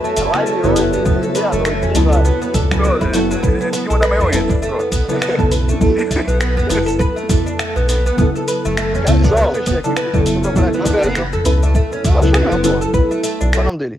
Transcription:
Already playing: A3 F#4 A4 C#5 E5 A5
0.04 A3, shaker
0.17 F#1 A3, open hi-hat, shaker
0.33 C#3 F#3 B3 C#4 E4 A4, finger snap, tabla na, shaker
0.46 A3, shaker
0.63 F#1 C#3 F#3 B3 E4 A4, tabla na, tabla tin, tabla ge, shaker
0.76 B3, open hi-hat, shaker
0.93 B3, tabla na, shaker
1.04 F#1 C#3 F#3 B3 E4 A4, kick, shaker
1.23 A4, shaker
1.35 B4, open hi-hat, tabla na, shaker
1.52 F#1 A3, shaker
1.65 A3, finger snap, shaker
1.82 C#4, tabla ge, shaker
1.94 C#2 C#3 F#3 A3 B3 E4 A4, open hi-hat, shaker
2.12 B3, tabla na, tabla tin, shaker
2.25 B3, shaker
2.42 B3, tabla tin, shaker
2.54 C#2 A4, kick, open hi-hat, tabla na, tabla ge, shaker
2.71 C#3 F#3 B3 C#4 E4 A4, finger snap, kick, shaker
2.84 F#3, shaker
3.01 F#1 E4, kick, shaker
3.13 C#3 F#3 B3 E4 F#4 A4, open hi-hat, shaker
3.31 F#3, tabla na, shaker
3.42 B1 C#3 F#3 B3 E4 A4, kick, shaker
3.61 B3, shaker
3.73 B3, open hi-hat, shaker
3.90 B1 A4, shaker
4.02 B4, finger snap, shaker
4.20 A3, tabla ge, shaker
4.32 F#1 C#3 F#3 A3 B3 E4 A4, open hi-hat, shaker
4.49 D4, kick, tabla na, tabla tin, shaker
4.62 A3, shaker
4.79 B3, shaker
4.92 B1 B3, kick, open hi-hat, shaker
5.08 C#3 F#3 B3 E4 A4, tabla na, shaker
5.22 B3, finger snap, shaker
5.37 B1 C#3 F#3 B3 E4 A4, kick, tabla na, tabla tin, tabla ge, shaker
5.51 B4, open hi-hat, shaker
5.69 A3, tabla na, shaker
5.80 B1 F#3 A3 B3 E4 A4, kick, shaker
5.98 D4, shaker
6.11 A3, kick, open hi-hat, shaker
6.28 B1 B3, shaker
6.40 B3, finger snap, shaker
6.57 B3, tabla ge, shaker
6.69 F#1 F#3 B3 E4 A4, open hi-hat, shaker
6.86 A4, tabla tin, shaker
6.99 B4, kick, shaker
7.16 A3, tabla tin, shaker
7.29 B1 C#3 F#3 A3 B3 E4 A4, kick, open hi-hat, tabla na, tabla ge, shaker
7.46 D4, tabla tin, shaker
7.59 A3, finger snap, shaker
7.76 B1 B3, shaker
7.89 B3, open hi-hat, shaker
8.06 B3, shaker
8.17 F#1 C#3 F#3 B3 E4, kick, shaker
8.21 A4
8.36 A4, shaker
8.48 B4, open hi-hat, shaker
8.65 F#1 A3, shaker
8.77 A3, finger snap, shaker
8.94 C#4, tabla ge, shaker
9.07 C#2 C#3 F#3 A3 B3 E4 A4, open hi-hat, shaker
9.24 B3, kick, tabla na, tabla tin, shaker
9.37 B3, shaker
9.54 B3, shaker
9.66 F#1 B3, kick, open hi-hat, shaker
9.84 C#3 F#3 B3 E4 A4, tabla na, shaker
9.97 B4, finger snap, shaker
10.13 F#1 C#3 F#3 A3 B3 E4 A4, kick, tabla na, tabla tin, tabla ge, shaker
10.26 A3, open hi-hat, shaker
10.43 C#4, tabla na, shaker
10.54 F#1 C#3 F#3 A3 B3 E4, kick, shaker
10.58 A4
10.73 B3, shaker
10.86 B3, kick, open hi-hat, tabla na, shaker
11.03 F#1 B3, shaker
11.15 B3, finger snap, shaker
11.33 A4, tabla ge, shaker
11.44 C#2 C#3 F#3 B3 E4 A4 B4, open hi-hat, shaker
11.63 A3, tabla na, tabla tin, shaker
11.75 A3, kick, shaker
11.92 C#4, tabla tin, shaker
12.04 C#2 A3, kick, open hi-hat, tabla na, tabla ge, shaker
12.20 C#3 F#3 B3 E4 A4, tabla tin, shaker
12.34 B3, finger snap, shaker
12.52 F#1 B3, shaker
12.63 C#3 F#3 B3 E4 A4, open hi-hat, shaker
12.81 A4, shaker
12.93 B1 F#3 B3 E4 A4 B4, kick, shaker
13.11 A3, shaker
13.23 A3, open hi-hat, shaker
13.41 B1 D4, shaker
13.53 A3, finger snap, shaker

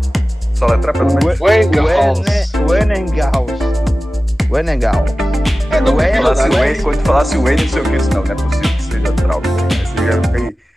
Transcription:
Already playing: downlifter
0.03 shaker
0.15 finger snap, kick, shaker
0.29 shaker
0.42 A1, shaker
0.56 shaker
0.68 C4 F4 A4 C5, kick, shaker
0.82 shaker
0.94 F2 C4 F4 A4 C5, shaker
1.09 shaker
1.21 finger snap, kick, shaker
1.35 shaker
1.48 F2 C4 F4 A4 C5, shaker
1.62 shaker
1.74 kick, shaker
1.89 shaker
2.01 F2, shaker
2.15 shaker
2.27 finger snap, kick, shaker
2.42 shaker
2.54 A1 C4 E4 A4 C5, shaker
2.69 shaker
2.81 kick, shaker
2.95 shaker
3.07 A1, shaker
3.22 shaker
3.34 finger snap, kick, shaker
3.48 C4 E4 A4 C5, shaker
3.60 A1 C4 E4 A4 D5, shaker
3.74 shaker
3.87 kick, shaker
4.01 shaker
4.14 A1, shaker
4.28 shaker
4.40 finger snap, kick, shaker
4.54 shaker
4.67 G1, shaker
4.81 shaker
4.93 D3 A3 D4 G4 A4 D5, kick, shaker
5.07 A3, muted clean electric guitar stroke, shaker
5.19 G1 G3 D4 G4 A4 E5, shaker
5.34 C4 D4, shaker
5.46 A3, muted clean electric guitar stroke, kick, snare, clap, shaker
5.60 D5, shaker
5.72 G1 A3 D4 G4 A4 B4, shaker
5.87 A3 G5, shaker
5.99 C4 D5, kick, shaker
6.13 A5, muted clean electric guitar stroke, shaker
6.26 G1 G5, shaker
6.40 D4 D6, shaker
6.52 D3 E4, kick, snare, clap, shaker
6.66 A3, shaker
6.79 E1 G3, muted clean electric guitar stroke, shaker
6.93 D4, shaker
7.05 D3 E3 C4 D4 E4 G4 C5, kick, closed hi-hat, shaker
7.19 C4, muted clean electric guitar stroke, shaker
7.32 C2 G3 D4, closed hi-hat, shaker
7.46 C4 D4, shaker
7.58 C4, muted clean electric guitar stroke, kick, snare, clap, closed hi-hat, shaker
7.72 D4 E4 G4 C5, shaker
7.85 C2 A3 D4 E4 G4 C5, closed hi-hat, shaker
7.99 A3 G4, shaker
8.11 C4 E4, kick, closed hi-hat, shaker
8.26 C5, muted clean electric guitar stroke, shaker
8.38 C2 G4, closed hi-hat, shaker
8.52 D4 D5, shaker
8.64 E3 E4, kick, snare, clap, closed hi-hat, shaker
8.79 C4, shaker
8.91 A1 G3, muted clean electric guitar stroke, closed hi-hat, shaker
9.05 D4, shaker
9.17 C3 F3 A3 C4 F4 A4 C5, kick, closed hi-hat, riser, shaker
9.32 C4, muted clean electric guitar stroke, shaker
9.44 F2 A3 C4 D4 F4 A4 C5, open hi-hat, shaker
9.58 C4 F4, shaker
9.71 C4, muted clean electric guitar stroke, kick, snare, clap, closed hi-hat, shaker
9.85 F5, shaker
9.97 F2 A3 C4 F4 A4 D5, open hi-hat, shaker
10.11 A3 A5, shaker
10.24 C4 F5, kick, closed hi-hat, shaker
10.38 C6, muted clean electric guitar stroke, shaker

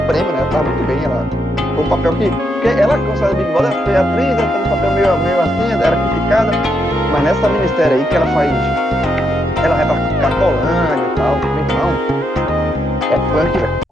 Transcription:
Already playing: F#1 C4 D#4 F4 G#4 A4 D#5
0.12 C4 D#4 F4 G#4 C5
0.19 A4
0.39 F1
0.51 A#1 C4 C#4 F4 G#4 A#4
0.65 B1
0.78 A#1
1.05 A#1
1.31 A#1
1.57 G#1 C4 C#4 F4 G#4
1.85 G#1
2.12 A#1
2.25 A#3 C#4 F4 G4
2.32 G#4
2.39 C#5
2.65 D2
2.90 C#2 C4 D#4 E4 G#4 C5
2.97 F4
3.32 C#2 D#5
3.44 muted fingered electric bass stroke
3.59 C#3
3.70 C4 D#4 E4 G#4 F5
3.77 F4
3.86 C#2
3.97 F2
4.24 D#2
4.38 C4 D#4 F4 G#4
4.65 C#2
4.78 G#1
4.92 G1
5.03 F#1 A#3 C#4 F4 G#4
5.45 F#2
5.57 C#2
5.83 C2 A#3 C#4 F4 G#4
6.11 A#1
6.38 A#1
6.52 A#3 C#4 F4 G#4
6.63 F1 C4 D#4 F4 A4
6.91 C#2 A#4
7.17 C2
7.44 C4 D#4 F#4 A#4 C5
7.58 C2
7.70 muted fingered electric bass stroke
7.84 C3
7.98 D#5
8.11 C2 C4 D#4 F#4 A#4
8.24 D#2 F#5
8.50 C#2 F5
8.76 C4 D#4 F#4 A#4
8.91 C2
9.03 F1 C4 D#4 F4 G#4 D#5
9.17 F#1
9.30 F1
9.56 F1 C4 D#4 F4 A#4 F5
9.83 A#1
10.10 G#1 C5
10.23 C4 D#4 F4 G#4
10.31 A#4
10.36 G#1
10.63 A#1 A#4
10.89 C4 D#4 F4 F#4 G4
10.97 G#4
11.16 D2 G#4
11.42 C#2
11.68 C4 D#4 F4 G#4 A#4
11.83 C#2
11.95 muted fingered electric bass stroke
12.09 C#3
12.22 C5
12.36 C#2 C4 D#4 F4 G#4
12.48 D#2 D#5
12.75 C#2
13.01 C4 D#4 F4 G#4
13.16 C2
13.28 G1 C5
13.42 F#1
13.54 F1

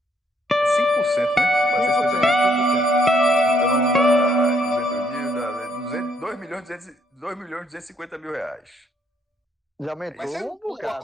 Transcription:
0.48 B3 D5 D6
1.37 F#5
2.23 F#5
3.07 E5
3.95 D5

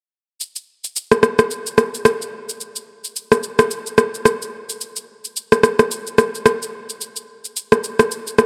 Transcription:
0.41 shaker
0.56 shaker
0.84 shaker
0.96 shaker
1.12 cross-stick, shaker
1.23 cross-stick, shaker
1.39 cross-stick, shaker
1.51 shaker
1.67 shaker
1.78 cross-stick, shaker
1.94 shaker
2.05 cross-stick, shaker
2.22 shaker
2.49 shaker
2.61 shaker
2.76 shaker
3.04 shaker
3.16 shaker
3.32 cross-stick, shaker
3.43 shaker
3.59 cross-stick, shaker
3.71 shaker
3.87 shaker
3.98 cross-stick, shaker
4.15 shaker
4.25 cross-stick, shaker
4.42 shaker
4.69 shaker
4.81 shaker
4.96 shaker
5.25 shaker
5.37 shaker
5.52 cross-stick, shaker
5.63 cross-stick, shaker
5.79 cross-stick, shaker
5.91 shaker
6.07 shaker
6.18 cross-stick, shaker
6.35 shaker
6.46 cross-stick, shaker
6.62 shaker
6.90 shaker
7.01 shaker
7.16 shaker
7.45 shaker
7.56 shaker
7.72 cross-stick, shaker
7.84 shaker
7.99 cross-stick, shaker
8.11 shaker
8.27 shaker
8.38 cross-stick, shaker

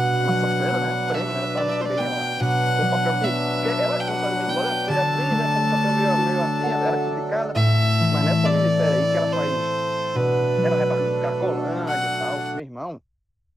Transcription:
Already playing: B2 F#3 B3 D4 E4 G4 B4 F#5
0.28 F#3
0.72 B3
1.08 F#5
1.13 D4 E5
1.57 D5
1.69 D5 E5
1.81 C5
1.85 D5
1.98 B3 G5
2.40 B2 F#3 D4 F#5
2.82 F#3
3.23 B3 E5
3.65 D4
4.00 G5
4.08 F#5
4.48 B3 G5
4.89 D3 A4 A5
5.31 A3
5.73 D4
6.18 F#4 A5
6.40 G5
6.63 A4 F#5
6.88 E5
7.11 D4 D5
7.54 A2 A3 C4 A4 E5
8.00 E3
8.45 C4 D5
8.90 E4
9.33 C5
10.14 B2 D4 B4
10.57 F#3
10.99 D4
11.42 F#4
11.88 F#5

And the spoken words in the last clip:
Massafera, né? Prêmio, né? Tava muito bem. Ela foi o papel que. Porque ela, quando saiu do Big Brother, foi atriz, aí fazia um papel meio, meio assim, era criticada. Mas nessa ministério aí que ela faz. Ela vai pra Cracolândia e tal, meu irmão.